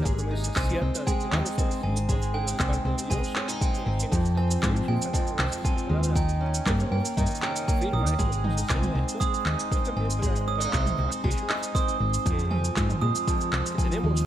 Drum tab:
SH |x-----x-----------x-----x-----x-----------x-----x-----x-----------x-----x-----x-----------x-----|x-----x-----------x-----x-----x-----------x-----x-----x-----------x-----x-----x-----------x-----|x-----x-----------x-----x-----x-----------x-----x-----x-----------x-----x-----x-----------x-----|x-----x-----------x-----x-----x-----------x-----x---x-x-x---------x-----x-----x-----------x-----|
CP |------------------------x-----------------------------------x-----------------------------------|------------------------x-----------------------------------x-----------------------------------|------------------------x-----------------------------------x-----------------------------------|------------------------x-----------------------------------x-----------------------------------|
T2 |------------------------------------------------------------------------------------------------|------------------------------------------------------------------------------------------------|------------------------------------------------------------------------------------------------|------------------------------------------------------------------------------------------------|
BD |o-----------------------o-----------------------o-----------------------o-----------------------|o-----------------------o-----------------------o-----------------------o-----------------------|o-----------------------o-----------------------o-----------------------o-----------------------|o-----------------------o-----------------------o-----------------------o-----------------------|

SH |x-----x-----------x-----x-----x-----------x-----x-----x-----------x-----x-----x-----------x-----|x-----x-----------x-----x-----x-----------x--------x--x-----------x-----x-----x-----------x-----|x-----x-----------x-----x-----x-----------x-----x-----x-----------x-----x-----x-----------x-----|
CP |------------------------x-----------------------------------x-----------------------------------|------------------------x-----------------------------------x-----------------------------------|------------------------x-----------------------------------x-----------------------------------|
T2 |------------o-----------------o-----------------------------------------------------------------|------------------------------o-----------------------------------------------------------------|------------o-----------------o-----------------------------------------------------------------|
BD |o-----------------------o-----------------------o-----------------------o-----------------------|o-----------------------o-----------------------o-----------------------o-----------------------|o-----------------------o-----------------------o-----------------------o-----------------------|